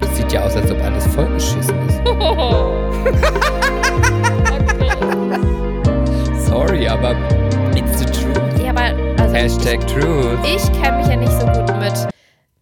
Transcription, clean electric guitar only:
0.00 0.84 C4 medium
0.00 0.22 D#4 medium
0.00 0.63 A#4 medium
0.00 0.42 D5 medium
0.22 1.05 D#4 medium
0.43 1.46 D5 medium
0.64 1.26 A#4 medium
0.85 2.96 C4 medium
1.06 1.88 D#4 medium
1.26 1.67 A#4 medium
1.47 2.08 D5 medium
1.68 2.30 A#4 medium
1.89 2.72 D#4 medium
2.10 2.60 D5 medium
2.31 2.93 A#4 medium
2.51 4.17 G#3 medium
2.72 3.55 F4 medium
2.93 3.34 A#4 medium
3.14 3.75 C5 medium
3.35 3.96 A#4 medium
3.56 4.38 F4 medium
3.76 4.80 C5 medium
3.97 4.59 A#4 medium
4.18 5.01 G#3 medium
4.39 5.10 F4 medium
4.60 5.10 A#4 medium
4.81 5.10 C5 medium
5.02 8.52 G3 medium
5.23 5.85 B3 medium
5.43 5.93 G#4 medium
5.64 5.93 F4 medium
5.85 7.51 C4 medium
6.06 6.88 D#4 medium
6.27 6.68 A#4 medium
6.48 7.10 D5 medium
6.69 7.31 A#4 medium
6.89 7.72 D#4 medium
7.10 8.14 D5 medium
7.31 7.93 A#4 medium
7.52 9.18 C4 medium
7.73 8.55 D#4 medium
7.94 8.35 A#4 medium
8.14 8.77 D5 medium
8.35 8.97 A#4 medium
8.56 9.27 D#4 medium
8.77 9.81 D5 medium
8.98 9.60 A#4 medium
9.19 10.85 A#3 medium
9.40 10.22 F4 medium
9.60 10.02 G4 medium
9.81 10.43 D5 medium
10.02 10.64 G4 medium
10.23 11.05 F4 medium
10.44 11.47 D5 medium
10.64 11.26 G4 medium
10.85 12.09 A#3 medium
11.06 11.88 F4 medium
11.27 11.68 G4 medium
11.47 12.11 D5 medium
11.68 12.11 G4 medium
11.89 12.11 F4 medium

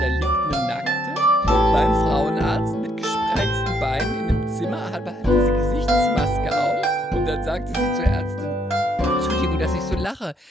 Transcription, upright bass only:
0.00 0.30 D2 medium
0.51 1.24 D3 medium
1.44 2.18 A1 medium
2.41 2.65 A1 loud
3.35 4.08 A1 medium
4.29 5.02 A2 medium
5.24 5.97 G1 medium
6.17 6.42 G1 loud
7.12 7.84 G1 medium
8.05 8.78 G2 medium
8.99 9.72 D2 medium
9.92 10.06 D2 loud

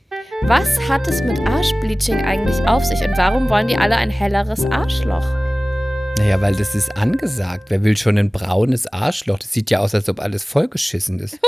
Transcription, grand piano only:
0.42 0.61 C3 soft
0.42 0.62 F3 soft
0.42 0.62 A#3 soft
0.42 0.62 D#4 soft
0.42 0.62 G4 medium
1.09 1.29 C#3 medium
1.09 1.29 F#3 soft
1.09 1.29 B3 soft
1.09 1.30 E4 soft
1.09 1.30 G#4 medium
1.30 1.42 D3 medium
1.30 1.42 G3 medium
1.30 1.43 C4 soft
1.30 1.43 F4 soft
1.30 1.44 A4 medium
1.43 1.63 D3 soft
1.43 1.63 G3 soft
1.43 1.63 C4 soft
1.43 1.64 F4 soft
1.43 1.64 A4 soft
2.11 2.30 D3 medium
2.11 2.30 G3 soft
2.11 2.31 C4 soft
2.11 2.31 F4 soft
2.11 2.31 A4 medium
2.44 3.40 C3 medium
2.44 3.40 F3 medium
2.44 3.40 A#3 medium
2.44 3.40 D#4 medium
2.44 3.41 G4 medium
3.71 3.82 D3 medium
3.71 3.82 G3 medium
3.71 3.83 C4 soft
3.71 3.83 F4 medium
3.71 3.83 A4 medium
4.58 8.28 C2 medium
4.58 8.28 C3 medium
4.58 8.29 G3 medium
4.58 8.30 D#4 medium
4.58 8.30 G4 medium
5.00 8.44 C5 soft
5.07 8.47 D#5 soft
5.15 8.52 G5 soft
5.25 8.56 D6 soft
5.34 8.61 F6 soft
5.46 8.67 C7 soft

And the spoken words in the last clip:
Was hat es mit Arschbleaching eigentlich auf sich und warum wollen die alle ein helleres Arschloch? Naja, weil das ist angesagt. Wer will schon ein braunes Arschloch? Das sieht ja aus, als ob alles vollgeschissen ist.